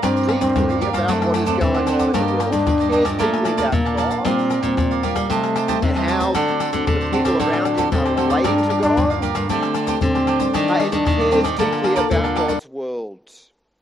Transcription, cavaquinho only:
X:1
M:4/4
L:1/16
Q:1/4=114
K:Gm
V:1 name="Cavaquinho"
[GBdf]2 [GBdf]3 [Bdf] [GBdf] [Bdf] [Dcd^f]2 [Dcdf] [Dcdf] z [cdf] [Dcdf] [cdf] | [DGde]2 [Gde]3 [Gde] [DGde] [Gde] [Bdfa]2 [Bdfa] [Bdfa] z [dfa] [Bdfa] [dfa] | [GBdf]2 [GBdf]3 [Bdf] [GBdf] [Bdf] [Gcea]2 [Gcea] [Gcea] z [cea] [Gcea] [cea] | [^FAcd]2 [FAcd]3 [Acd] [FAcd] [Acd] [FAcd]2 [FAcd] [FAcd] z [Acd] [FAcd] [Acd] |
[GBdf]2 [GBdf]3 [Bdf] [GBdf] [Bdf] [DGcd]2 [DGcd] [DGcd] z [Gcd] [DGcd] [Gcd] | [DGde]2 [Gde]3 [Gde] [DGde] [Gde] [Bdfa]2 [Bdfa] [Bdfa] z [dfa] [Bdfa] [dfa] |]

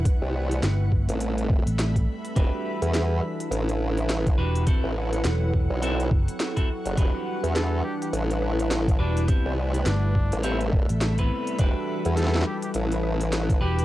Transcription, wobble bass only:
X:1
M:4/4
L:1/16
Q:"Swing 16ths" 1/4=104
K:Em
V:1 name="Wobble bass" clef=bass
z C,,3 z3 A,,,4 z4 z | E,,, z2 E,,3 z2 A,,,6 z2 | z A,,,3 z3 B,,,3 z4 z F,,, | E,,, z2 E,,3 z2 A,,,6 z2 |
z C,,3 z3 A,,,4 z4 z | E,,, z2 E,,3 z2 A,,,6 z2 |]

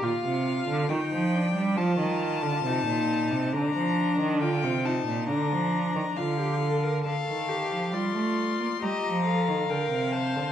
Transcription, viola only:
X:1
M:4/4
L:1/16
Q:1/4=68
K:Bbmix
V:1 name="Viola"
F4 E2 D2 F4 E4 | D4 F2 E2 D4 F G =A B | =A2 G2 F4 G2 A2 B2 c2 |]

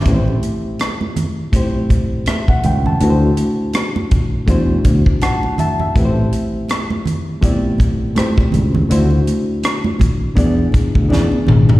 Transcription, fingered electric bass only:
X:1
M:4/4
L:1/16
Q:"Swing 16ths" 1/4=81
K:Ador
V:1 name="Fingered electric bass" clef=bass
A,,,2 z12 ^C,,2 | D,,2 z6 E,,2 D,, z4 z | A,,,2 z12 ^C,,2 | D,,2 z6 E,,2 z D,, E,, z ^G,,,2 |]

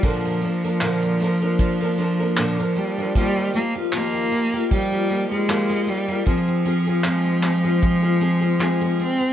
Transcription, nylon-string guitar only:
X:1
M:4/4
L:1/16
Q:"Swing 16ths" 1/4=77
K:Eb
V:1 name="Nylon-string guitar"
[B,,D,F,B,DB]2 [F,B,DB] [F,B,DB] [B,,D,F,B,DB]2 [F,B,DB] [F,B,DB]2 [F,B,DB] [F,B,DB] [F,B,DB] [B,,D,F,B,DB] [F,B,DB]2 [F,B,DB] | [E,F,B,FG]2 [F,B,FG] [B,FG] [E,F,B,FG]2 [F,B,FG] [B,FG]2 [B,FG] [F,B,FG] [B,FG] [E,F,B,FG] [B,FG]2 [B,FG] | [F,CFA]2 [F,CFA] [CFA] [F,CFA]2 [F,CFA] [CFA]2 [CFA] [F,CFA] [CFA] [F,CFA] [CFA]3 |]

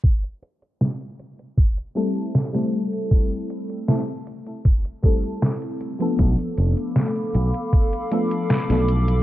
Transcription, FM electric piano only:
X:1
M:4/4
L:1/16
Q:1/4=78
K:Am
V:1 name="FM electric piano"
z8 z2 [G,A,CEA]3 [G,A,CEA]3- | [G,A,CEA]4 [G,A,CEA] z4 z [G,A,CEA]4- [G,A,CEA] [F,A,B,DA]- | [F,A,B,DA]8- [F,A,B,DA]2 [F,A,B,DA]3 [F,A,B,DA]3 |]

